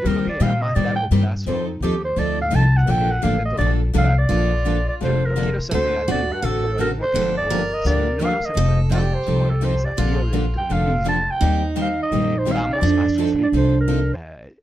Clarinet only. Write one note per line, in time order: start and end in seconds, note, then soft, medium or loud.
0.07 0.28 A#4 medium
0.29 0.43 D5 medium
0.42 0.63 F5 medium
0.62 0.76 D#5 medium
0.75 0.95 D5 medium
0.96 1.05 G5 loud
1.47 1.66 C5 medium
1.67 1.83 D#4 soft
1.83 2.04 G4 medium
2.05 2.20 C5 medium
2.19 2.40 D5 medium
2.42 2.57 F5 loud
2.55 2.78 A5 loud
2.77 2.92 F#5 medium
2.90 3.12 G5 loud
3.11 3.25 F#5 loud
3.24 3.44 F5 medium
3.45 3.58 D#5 medium
3.58 3.71 D5 medium
3.97 4.16 F5 loud
4.18 4.84 D5 loud
4.89 4.95 D5 medium
5.03 5.27 C5 medium
5.25 5.60 A#4 medium
5.74 6.06 C5 medium
6.11 6.34 D5 medium
6.32 6.46 F#5 medium
6.45 6.80 A4 medium
6.81 6.90 A#4 medium
7.02 7.34 C5 loud
7.37 7.75 D5 loud
7.73 7.86 D#5 medium
7.86 8.19 D5 medium
8.24 8.47 F5 medium
8.45 8.79 D#5 medium
8.94 9.16 D5 medium
9.15 9.51 C5 medium
9.49 9.66 A4 medium
9.64 9.87 C5 medium
9.85 10.20 D5 medium
10.58 10.74 G5 medium
10.72 11.06 F5 medium
11.09 11.32 A5 loud
11.31 11.64 G5 loud
11.81 11.99 F5 medium
12.03 12.40 D#5 medium
12.38 12.53 C5 medium
12.52 12.70 F5 medium
12.73 13.16 D5 loud
13.43 13.49 D5 medium
13.57 13.77 C5 medium
13.80 14.09 A#4 medium
14.13 14.17 C5 medium